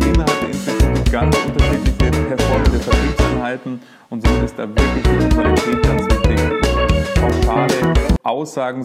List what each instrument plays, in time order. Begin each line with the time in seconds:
Already playing: analog synth bass C#2
0.01 clean electric guitar E4 A4 C#5, snare, closed hi-hat, high conga
0.15 muted clean electric guitar stroke, kick
0.27 horn section A3 F#4 C#5, muted clean electric guitar stroke, snare, closed hi-hat
0.42 muted clean electric guitar stroke, muted conga, high conga
0.53 open hi-hat, low conga
0.68 clean electric guitar E4 A4 C#5, snare
0.80 analog synth bass B1, clean electric guitar D#4 A4 C#5, kick, closed hi-hat, muted conga
0.94 snare
1.06 muted clean electric guitar stroke, kick, closed hi-hat, high conga
1.21 analog synth bass D#2, clean electric guitar D#4 A4 D#5
1.32 horn section A3 F#4 C#5, muted clean electric guitar stroke, snare, closed hi-hat, muted conga
1.47 analog synth bass C#2, muted clean electric guitar stroke, high conga
1.59 analog synth bass C#2, horn section A3 F#4 C#5, clean electric guitar D#4 A4 D#5, kick, snare, open hi-hat
1.73 muted clean electric guitar stroke, high conga, low conga
1.85 analog synth bass D#2, muted clean electric guitar stroke, kick, closed hi-hat, muted conga
2.00 analog synth bass D#2, horn section A3 F#4 C#5, muted clean electric guitar stroke, kick, muted conga
2.12 clean electric guitar D#4 A4 C#5, snare, closed hi-hat, high conga
2.28 muted clean electric guitar stroke
2.38 analog synth bass A1, horn section A3 F#4 C#5, muted clean electric guitar stroke, snare, closed hi-hat
2.52 clean electric guitar D#4 A4 C#5, muted conga, high conga
2.64 analog synth bass C#2, kick, open hi-hat, low conga
2.80 muted clean electric guitar stroke, snare
2.91 analog synth bass B1, horn section A3 F#4 C#5, clean electric guitar D#4 A4 C#5, kick, snare, crash
3.18 analog synth bass B1, horn section A3 F#4 C#5, clean electric guitar D#4 A4 D#5, kick, snare
4.25 analog synth bass B1, horn section A3 F#4 C#5, clean electric guitar D#4 A4 C#5, kick, snare
4.77 analog synth bass B1, horn section A3 F#4 C#5, clean electric guitar D#4 A4 C#5, kick, snare, crash
5.04 analog synth bass B1, clean electric guitar D#4 A4 C#5, tonewheel organ F#4, kick, closed hi-hat, cowbell
5.18 tonewheel organ D#4, snare
5.31 muted clean electric guitar stroke, kick, closed hi-hat, high conga
5.45 analog synth bass D#2, clean electric guitar D#4 A4 D#5, tonewheel organ F#4
5.56 tonewheel organ A4, muted clean electric guitar stroke, snare, closed hi-hat, cowbell, muted conga
5.71 analog synth bass C#2, muted clean electric guitar stroke, muted conga, high conga
5.83 analog synth bass C#2, clean electric guitar D#4 A4 D#5, kick, snare, closed hi-hat, cowbell
5.98 muted clean electric guitar stroke, high conga, low conga
6.10 analog synth bass D#2, tonewheel organ C#5, muted clean electric guitar stroke, kick, closed hi-hat, cowbell, muted conga
6.24 analog synth bass D#2, tonewheel organ B4, muted clean electric guitar stroke, kick, muted conga
6.37 clean electric guitar D#4 A4 C#5, snare, closed hi-hat, high conga
6.51 tonewheel organ A4, muted clean electric guitar stroke
6.62 analog synth bass B1, tonewheel organ C#5, muted clean electric guitar stroke, snare, closed hi-hat, cowbell
6.77 clean electric guitar D#4 A4 C#5
6.88 analog synth bass D#2, muted clean electric guitar stroke, kick, open hi-hat, low conga
7.04 muted clean electric guitar stroke, snare
7.16 analog synth bass E2, clean electric guitar D4 G#4 C#5, tonewheel organ F#4, kick, closed hi-hat, cowbell
7.28 analog synth bass E2, snare, muted conga
7.42 muted clean electric guitar stroke, kick, closed hi-hat, high conga
7.56 analog synth bass C#3, clean electric guitar D4 G#4 D5
7.68 analog synth bass E3, muted clean electric guitar stroke, snare, closed hi-hat, cowbell, muted conga
7.82 analog synth bass E3, muted clean electric guitar stroke, muted conga, high conga
7.95 clean electric guitar D4 G#4 D5, kick, open hi-hat, cowbell
8.09 analog synth bass E2, muted clean electric guitar stroke, kick, high conga, low conga